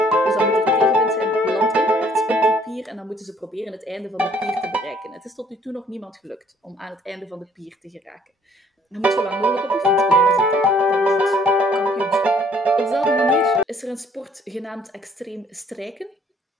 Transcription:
Already playing: A4 A5
0.00 E4 A4
0.11 E4 A4 C5 E5 A5 C6
0.26 E4 A4 A5
0.39 E4 A4 C5 E5 A5
0.53 E4 A4 A5
0.66 E4 G4 A4 C5 E5 G5 A5
0.71 A4 A5
0.79 E4 G4 A4 C5 E5 G5 A5
0.93 E4 A4 E5 A5
1.08 E4 A4 A5
1.20 E4 A4 E5 A5
1.33 E4 A4 A5
1.47 E4 A4 C5 E5 A5
1.61 E4 A4 A5
1.74 E4 A4 C5 E5 A5
1.88 E4 A4 C5 E5 A5
2.01 E4 A4 E5 A5
2.15 E4 A4 A5
2.29 E4 A4 E5 A5
2.42 E4 A4 A5
4.19 D5 G5
4.26 G5
4.33 G5
4.42 G5
4.49 G5
4.57 G5
4.63 G5
4.74 G5 B5
9.04 G4 B4 D5 G5 B5
9.18 B4 D5 B5
9.31 B4 D5 G5 B5
9.43 G4 B4 D5 G5 B5
9.57 B4 D5 G5 B5
9.70 B4 D5 B5
9.84 G4 B4 D5 G5 B5
9.98 G4 B4 D5 G5 B5
10.11 G4 B4 D5 G5 B5
10.25 B4 D5 B5
10.39 A4 B4 D5 G5 A5 B5
10.53 G4 B4 D5 G5 B5
10.64 B4 D5 G5 B5
10.68 G4
10.79 B4 D5 B5
10.92 B4 D5 G5 B5
11.06 G4 B4 D5 G5 B5
11.19 G4 B4 D5 G5 B5
11.33 B4 D5 B5
11.46 G4 B4 D5 G5 B5
11.60 G4 B4 D5 G5 B5
11.72 B4 D5 G5 B5
11.86 B4 D5 B5
11.99 B4 D5 G5 B5
12.12 G4 B4 D5 G5 B5
12.24 A4 D5 F5
12.39 D5 F5
12.52 A4 D5 F5
12.65 A4 D5 F5
12.78 A4 D5 F5
12.91 D5 F5
13.03 A4 D5 F5 A5
13.18 A4 D5 F5
13.28 A4 D5 G5
13.32 F5
13.44 D5 F5
13.55 G4 A4 D5 F5

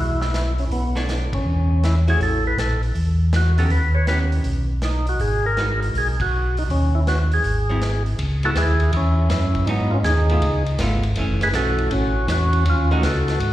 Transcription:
Already playing: B1 E3 G#3 D#4 E4 F#4
0.21 E4, snare
0.34 snare, closed hi-hat
0.58 C#4, open hi-hat
0.70 B1 B3, open hi-hat
0.95 B3 D4 A4 C#5, snare
1.09 snare, closed hi-hat
1.32 B1 C#4, kick, ride
1.45 E2
1.84 E4, snare, closed hi-hat
2.07 A3 E4 F#4 G#4 C#5, open hi-hat
2.19 A1 A4, open hi-hat
2.47 B4
2.57 A#1 A4, snare, closed hi-hat
2.83 open hi-hat
2.95 E2, open hi-hat
3.33 F#4, snare, closed hi-hat
3.58 D#3 B3 C#4 G4 A4, open hi-hat
3.69 D#2 B4, open hi-hat
3.95 C#5
4.07 D#3 B3 C#4 G4 B4, snare, closed hi-hat
4.32 open hi-hat
4.44 B1, open hi-hat
4.82 D#4, snare, closed hi-hat
5.07 F#4, open hi-hat
5.19 G#1 G#4, open hi-hat
5.46 A#4
5.57 G#3 D#4 F#4 B4, snare, closed hi-hat
5.83 open hi-hat
5.94 B1 G#4, open hi-hat
6.20 F#4, kick, ride
6.57 D#4, open hi-hat
6.69 D#2 C#4, open hi-hat
6.95 E4
7.07 F#4, snare, closed hi-hat
7.32 G#4, open hi-hat
7.44 G#1, open hi-hat
7.69 F#3 C4 E4
7.82 snare, closed hi-hat
8.06 open hi-hat
8.19 C#2, ride
8.43 G#3 B3 E4 F#4 A4, ride
8.55 D#2 E4 G#4, snare, hi-hat pedal, ride
8.80 ride
8.93 E2 C#4 E4, ride
9.29 F#2 E4, snare, hi-hat pedal, ride
9.34 C#4
9.55 kick, ride
9.66 G#2 F#3 B3 D#4, ride
9.91 C#4 F4
10.04 D#2 D#4 G#4, snare, hi-hat pedal, ride
10.30 A3 B3 F4, ride
10.41 C#2, ride
10.66 ride
10.79 G#1 A3 B3 F4, snare, hi-hat pedal, ride
11.03 ride
11.16 F#1 E3 A3 C#4, ride
11.41 G#4 B4, snare, ride
11.53 B1 E3 A3 C#4 F#4 A4, snare, hi-hat pedal, ride
11.78 ride
11.90 A1 C#4 F#4, ride
12.28 E2 C#4, snare, hi-hat pedal, ride
12.32 F#4
12.53 ride
12.65 D#2 C#4, ride
12.70 F4
12.91 D#3 A3 C#4 D#4 F#4
13.02 C#2 F#4, snare, hi-hat pedal, ride
13.06 A4
13.28 snare, ride
13.40 G#2, ride

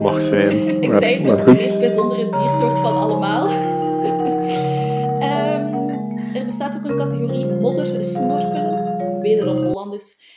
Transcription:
0.01 D#5
0.08 D#3 D#4 C5
0.16 D#4 C5
0.24 F3 D#4 C5
0.31 D#4 C5
0.39 D#4 C5
0.46 G3 D#4 C5
0.53 D#4 C5
0.60 D#4 C5
0.65 F3 C5
0.71 D#4
0.76 C5
0.85 G3 C#4 A#4
1.06 F3
1.25 G3 G4 D#5
1.31 G4 D#5
1.38 G4 D#5
1.43 F3 D#5
1.50 G4 D#5
1.58 G3 G4 D#5
1.65 G4 D#5
1.73 G4 D#5
1.79 F3 G4 D#5
1.86 G4 D#5
1.93 D#5
1.98 G3 D#5 C6
2.14 F3
2.33 C#3 C#5 A#5
2.40 C#5 A#5
2.47 C#5 A#5
2.52 D#4 C#5 A#5
2.60 C#5 A#5
2.66 C#5 A#5
2.72 F3 C#5 A#5
2.80 C#5 A#5
2.87 D#4 C#5 A#5
2.94 C#5 A#5
3.09 F3 C5 G#5
3.28 D#4
3.46 F3 A#4 G5
3.52 A#4 G5
3.59 A#4 G5
3.63 F4 A#4 G5
3.72 A#4 G5
3.78 D#4 A#4 G5
3.85 A#4 G5
3.92 A#4 G5
3.98 F3 A#4 G5
4.04 G5
4.09 A#4 G5
4.19 D#4 A#4 F#5
4.26 A#4 F#5
4.32 A#4 F#5
4.38 F3 A#4 F#5
4.45 A#4 F#5
4.52 F#5
4.56 C#3 A#4 F#5
4.64 A#4 F#5
4.71 A#4 F#5
4.76 G#3 F#5
4.81 A#4 F#5
4.89 A#4 F#5
4.96 A#3 A#4 F#5
5.03 A#4 F#5
5.09 A#4 F#5
5.16 G#3 A#4 F#5
5.23 F#5
5.35 A#3 G#4 E5
5.54 G#3
5.73 A#3 A#4 F#5
5.93 G#3
6.11 A#3
6.30 G#3
6.51 A#3
6.69 G#3
6.89 C#3 C#4 A#4
7.11 F3
7.29 G3 F4 C5
7.37 F4 C5
7.43 F4 C5
7.50 F3 F4 C5
7.55 C5
7.61 F4 C5
7.68 G3 F4 C5
7.75 F4 C5
7.83 F4 C5
7.89 F4 C5
7.94 F3 C5
8.00 F4 C5
8.07 F4
8.15 G3 G#4 F5
8.23 G#4 F5
8.30 G#4 F5
8.37 F3 G#4 F5
8.44 G#4 F5
8.51 G#4 F5
8.57 G3 F5
8.62 G#4 F5
8.70 G#4 F5
8.78 F3 G#4 F5
8.85 G#4 F5
9.00 G3 F4 C#5
9.22 F3
9.42 C3 D#4 C5
9.49 D#4 C5
9.56 D#4 C5
9.63 D#3 D#4 C5
9.70 C5

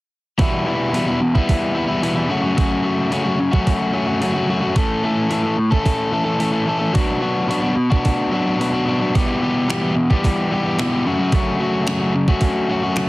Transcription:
0.38 E2 B2 E3 G3 B3 E4, kick, open hi-hat
0.66 E3 G3 B3 E4
0.93 E2 B2 E3 G3 B3 E4, open hi-hat
1.07 E3 G3 B3 E4
1.21 muted overdriven electric guitar stroke
1.35 E3 G3 B3 E4, kick
1.49 kick, open hi-hat
1.75 E3 G3 B3 E4
1.88 E3 G3 B3 E4
2.02 E2 B2 E3 G3 B3 E4, open hi-hat
2.16 E3 G3 B3 E4
2.29 F#2 C#3 F#3 A3 C#4 F#4
2.42 F#3 A3 C#4 F#4
2.55 F#2 C#3 F#3 A3 C#4 F#4, kick, open hi-hat
2.83 F#3 A3 C#4 F#4
3.10 F#2 C#3 F#3 A3 C#4 F#4, open hi-hat
3.24 F#3 A3 C#4 F#4
3.39 muted overdriven electric guitar stroke
3.51 F#3 A3 C#4 F#4, kick
3.67 kick, open hi-hat
3.93 F#3 A3 C#4 F#4
4.07 F#3 A3 C#4 F#4
4.20 F#2 C#3 F#3 A3 C#4 F#4, open hi-hat
4.34 F#3 A3 C#4 F#4
4.47 F#3 A3 C#4 F#4
4.61 F#3 A3 C#4 F#4
4.75 A2 E3 A3 C#4 A4, kick, open hi-hat
5.02 E3 A3 C#4 A4
5.30 A2 E3 A3 C#4 A4, open hi-hat
5.43 A3 C#4 A4
5.58 muted overdriven electric guitar stroke
5.71 A3 C#4 A4, kick
5.86 kick, open hi-hat
6.12 E3 A3 C#4 A4
6.25 A3 C#4 A4
6.39 A2 E3 A3 C#4 A4, open hi-hat
6.52 A3 C#4 A4
6.66 E3 A3 C#4 A4
6.79 A3 C#4 A4
6.93 B2 F#3 B3 D4 F#4, kick, open hi-hat
7.20 F#3 B3 D4 F#4
7.48 B2 F#3 B3 D4 F#4, open hi-hat
7.61 B3 D4 F#4
7.76 muted overdriven electric guitar stroke
7.90 B3 D4 F#4, kick
8.05 kick, open hi-hat
8.31 F#3 B3 D4 F#4
8.46 B3 D4 F#4
8.58 B2 F#3 B3 D4 F#4, open hi-hat
8.73 B3 D4 F#4
8.86 F#3 B3 D4 F#4
9.00 B3 D4 F#4
9.14 E2 B2 E3 G3 B3 G4, kick, open hi-hat
9.41 E3 G3 B3 G4
9.68 E2 B2 E3 G3 B3 G4, finger snap, open hi-hat
9.81 E3 G3 B3 G4
9.96 muted overdriven electric guitar stroke
10.10 E3 G3 B3 G4, kick
10.24 kick, open hi-hat
10.51 E3 G3 B3 G4
10.64 E3 G3 B3 G4
10.79 E2 B2 E3 G3 B3 G4, finger snap, open hi-hat
10.92 E3 G3 B3 G4
11.06 F#2 C#3 F#3 A3 C#4 F#4
11.19 F#3 A3 C#4 F#4
11.32 F#2 C#3 F#3 A3 C#4 F#4, kick, open hi-hat
11.60 F#3 A3 C#4 F#4
11.87 F#2 C#3 F#3 A3 C#4 F#4, finger snap, open hi-hat
12.00 F#3 A3 C#4 F#4
12.15 muted overdriven electric guitar stroke
12.28 F#3 A3 C#4 F#4, kick
12.41 kick, open hi-hat
12.69 F#3 A3 C#4 F#4
12.83 F#3 A3 C#4 F#4
12.96 F#2 C#3 F#3 A3 C#4 F#4, finger snap, open hi-hat

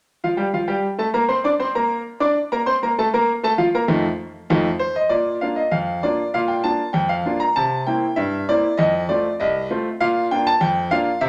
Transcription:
0.24 F3 F4 F5
0.37 G3 G4 G5
0.53 F3 F4 F5
0.68 G3 G4 G5
0.99 A3 A4 A5
1.14 A#3 A#4 A#5
1.29 C4 C5 C6
1.44 D4 D5 D6
1.60 C4 C5 C6
1.75 A#3 A#4 A#5
2.20 D4 D5 D6
2.52 A#3 A#4 A#5
2.66 C4 C5 C6
2.83 A#3 A#4 A#5
2.99 A3 A4 A5
3.14 A#3 A#4 A#5
3.43 A3 A4 A5
3.58 F3 F4 F5
3.75 A#3 A#4 A#5
3.88 F2 A3 D#4 F4
4.50 F2 A3 D#4 F4
4.79 C5
4.96 D#5
5.09 A#2 D5
5.41 A#3 D4 F4 F5
5.56 D#5
5.71 F2 F5
6.03 A#3 D4 F4 D5
6.34 A#2 F5
6.48 G5
6.64 A#3 D4 F4 A5
6.93 F2 G5
7.09 F5
7.25 A#3 D4 F4
7.40 A#5
7.56 C3 A5
7.87 A#3 C4 E4 G5
8.16 G2 E5
8.49 A#3 C4 E4 D5
8.78 F2 D#5
9.09 A3 C4 F4 D5
9.40 C2 D#5
9.71 A3 C4 F4
10.01 A#2 F5
10.31 A#3 D4 F4 G5
10.47 A5
10.61 F2 G5
10.91 A#3 D4 F4 F5
11.21 C3 E5

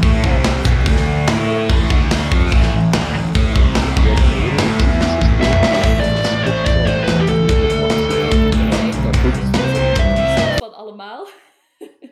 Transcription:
0.03 A2 A3 E4 A4, kick, open hi-hat
0.24 C2 C3 G3 C4, kick
0.44 snare, open hi-hat
0.65 B1 B2 F#3 B3, kick
0.86 D2 D3 A3 D4, kick, open hi-hat
0.96 snare
1.27 A2 A3 E4 A4, snare, open hi-hat
1.70 A1 A2 E3 A3, kick, open hi-hat
1.90 D2 D3 A3 D4, kick
2.11 snare, open hi-hat
2.32 F2 F3 C4 F4, kick
2.52 A1 A2 E3 A3, kick, open hi-hat
2.62 snare
2.74 A1 A2 E3
2.93 D2 D3 A3 D4, snare, open hi-hat
3.14 A1 A2 E3
3.35 A2 A3 E4 A4, kick, open hi-hat
3.55 C2 C3 G3 C4, kick
3.75 snare, open hi-hat
3.96 B1 B2 F#3 B3, kick
4.16 C2 C3 G3 C4, kick, open hi-hat
4.38 G1 G2 D3 G3
4.58 A2 A3 E4 A4, snare, open hi-hat
4.80 E2 E3 B3 E4, kick
5.01 snare
5.21 A1 A2 E3 A3, kick
5.41 B1 B2 F#3 B3 E5, snare
5.53 mid tom
5.62 G2 G3 D4 G4, snare
5.73 snare
5.82 A1 A2 E3 A3 E5, kick, closed hi-hat
6.00 A2 E3 D5, closed hi-hat
6.05 A1
6.15 snare
6.24 A2 E3, snare, closed hi-hat
6.43 A1 A2 E3 A3 C5, closed hi-hat
6.65 E2 A2 E3 D5, kick, closed hi-hat
6.86 A1 A2 E3 A3 C5, closed hi-hat
7.04 E2 A2 B4, snare, closed hi-hat
7.08 E3
7.20 G4
7.27 C#2 A2 E3 A4, closed hi-hat
7.48 D2 D3 A3 D4, kick, closed hi-hat
7.69 D2 D3 A3, closed hi-hat
7.89 D2 D3 A3, snare, closed hi-hat
8.09 D2 D3 A3 D4, closed hi-hat
8.31 D2 D3 A3, kick, closed hi-hat
8.51 A2 D3 A3 D4, kick, closed hi-hat
8.72 A2 D3 A3, snare, closed hi-hat
8.92 B1 D3 A3, closed hi-hat
9.13 C2 C3 G3 C4, kick, closed hi-hat
9.33 C2 C3 G3, closed hi-hat
9.54 C3 G3, snare, closed hi-hat
9.59 C5
9.75 C2 C3 G3 C4, closed hi-hat
9.94 G2 C3 G3, kick, closed hi-hat
9.99 E5
10.16 C2 C3 G3 C4, closed hi-hat
10.37 G2 C3 G3 D5, snare, closed hi-hat

